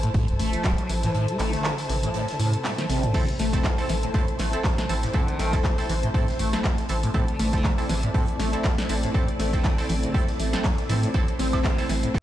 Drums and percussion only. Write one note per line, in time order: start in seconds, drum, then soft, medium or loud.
0.03 closed hi-hat medium
0.14 kick loud
0.14 closed hi-hat medium
0.28 closed hi-hat soft
0.39 closed hi-hat medium
0.39 open hi-hat loud
0.53 closed hi-hat medium
0.64 kick loud
0.64 snare loud
0.64 clap loud
0.64 closed hi-hat medium
0.78 closed hi-hat soft
0.89 closed hi-hat medium
0.89 open hi-hat loud
1.03 snare soft
1.03 closed hi-hat medium
1.15 closed hi-hat medium
1.28 closed hi-hat medium
1.39 clap medium
1.39 closed hi-hat medium
1.39 open hi-hat loud
1.53 snare soft
1.53 closed hi-hat medium
1.64 snare loud
1.64 clap loud
1.64 closed hi-hat medium
1.78 snare medium
1.78 open hi-hat medium
1.89 closed hi-hat medium
1.89 open hi-hat loud
2.03 closed hi-hat medium
2.14 closed hi-hat medium
2.28 snare medium
2.28 closed hi-hat soft
2.40 closed hi-hat medium
2.40 open hi-hat loud
2.53 closed hi-hat medium
2.65 snare loud
2.65 clap loud
2.65 closed hi-hat medium
2.65 high tom medium
2.78 snare medium
2.78 closed hi-hat medium
2.90 snare loud
2.90 closed hi-hat medium
2.90 open hi-hat loud
3.03 closed hi-hat medium
3.03 closed hi-hat soft
3.03 mid tom medium
3.14 kick loud
3.14 closed hi-hat medium
3.14 crash medium
3.28 closed hi-hat medium
3.39 snare soft
3.39 closed hi-hat medium
3.39 open hi-hat loud
3.53 kick medium
3.53 snare medium
3.53 closed hi-hat medium
3.64 kick loud
3.64 snare loud
3.64 clap loud
3.64 closed hi-hat medium
3.78 open hi-hat medium
3.89 snare soft
3.89 closed hi-hat medium
3.89 open hi-hat loud
4.03 closed hi-hat medium
4.14 kick loud
4.14 closed hi-hat medium
4.28 closed hi-hat soft
4.39 snare medium
4.39 closed hi-hat medium
4.39 open hi-hat loud
4.53 closed hi-hat medium
4.64 kick loud
4.64 snare loud
4.64 clap loud
4.64 closed hi-hat medium
4.78 snare medium
4.78 closed hi-hat medium
4.89 closed hi-hat medium
4.89 open hi-hat loud
5.03 snare soft
5.03 closed hi-hat medium
5.13 kick loud
5.13 closed hi-hat medium
5.28 closed hi-hat soft
5.39 snare soft
5.39 closed hi-hat medium
5.39 open hi-hat loud
5.53 kick medium
5.53 snare soft
5.53 closed hi-hat medium
5.64 kick loud
5.64 snare loud
5.64 clap loud
5.64 closed hi-hat medium
5.78 snare medium
5.78 open hi-hat medium
5.89 closed hi-hat medium
5.89 open hi-hat loud
6.03 closed hi-hat medium
6.14 kick loud
6.14 closed hi-hat medium
6.28 snare medium
6.28 closed hi-hat soft
6.39 closed hi-hat medium
6.39 open hi-hat loud
6.53 snare medium
6.53 closed hi-hat medium
6.64 kick loud
6.64 snare loud
6.64 clap loud
6.64 closed hi-hat medium
6.78 snare soft
6.78 closed hi-hat medium
6.89 closed hi-hat medium
6.89 open hi-hat loud
7.03 closed hi-hat medium
7.03 closed hi-hat soft
7.14 kick loud
7.14 closed hi-hat medium
7.28 closed hi-hat medium
7.39 snare soft
7.39 closed hi-hat medium
7.39 open hi-hat loud
7.53 kick medium
7.53 snare medium
7.53 closed hi-hat medium
7.64 kick loud
7.64 snare loud
7.64 clap loud
7.64 closed hi-hat medium
7.78 open hi-hat medium
7.89 snare soft
7.89 closed hi-hat medium
7.89 open hi-hat loud
8.03 closed hi-hat medium
8.14 kick loud
8.14 closed hi-hat medium
8.28 closed hi-hat soft
8.39 snare medium
8.39 closed hi-hat medium
8.39 open hi-hat loud
8.53 closed hi-hat medium
8.64 kick loud
8.64 snare loud
8.64 clap loud
8.64 closed hi-hat medium
8.78 snare medium
8.78 closed hi-hat medium
8.89 closed hi-hat medium
8.89 open hi-hat loud
9.03 snare soft
9.03 closed hi-hat medium
9.14 kick loud
9.14 closed hi-hat medium
9.28 closed hi-hat soft
9.39 snare soft
9.39 closed hi-hat medium
9.39 open hi-hat loud
9.53 kick medium
9.53 snare soft
9.53 closed hi-hat medium
9.64 kick loud
9.64 snare loud
9.64 clap loud
9.64 closed hi-hat medium
9.78 snare medium
9.78 open hi-hat medium
9.89 closed hi-hat medium
9.89 open hi-hat loud
10.03 closed hi-hat medium
10.14 kick loud
10.14 closed hi-hat medium
10.28 snare medium
10.28 closed hi-hat soft
10.40 closed hi-hat medium
10.40 open hi-hat loud
10.53 snare medium
10.53 closed hi-hat medium
10.64 kick loud
10.64 snare loud
10.64 clap loud
10.64 closed hi-hat medium
10.78 snare soft
10.78 closed hi-hat soft
10.89 closed hi-hat medium
10.89 open hi-hat loud
11.03 closed hi-hat medium
11.03 closed hi-hat soft
11.14 kick loud
11.14 closed hi-hat medium
11.28 closed hi-hat soft
11.39 snare soft
11.39 closed hi-hat medium
11.39 open hi-hat loud
11.53 kick medium
11.53 snare medium
11.53 closed hi-hat medium
11.53 high woodblock medium
11.64 kick loud
11.64 snare loud
11.64 clap loud
11.64 closed hi-hat medium
11.78 open hi-hat medium
11.89 snare soft
11.89 closed hi-hat medium
11.89 open hi-hat loud
12.03 closed hi-hat medium
12.14 kick loud
12.14 closed hi-hat medium